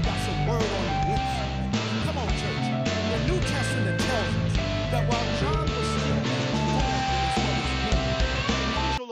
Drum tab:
CC |----------------|----------------|----------------|x-x-x-x-x-x-x-x-|
HH |o---o---o---o---|o---o---o---o---|o---o-----------|----------------|
SD |----o-------o--o|----o-o-----o---|----o---ooo-oooo|----o-------o---|
T2 |----------------|----------------|-----------o----|----------------|
BD |o------oo-------|o------oo-------|o------oo-------|o-------o-o-----|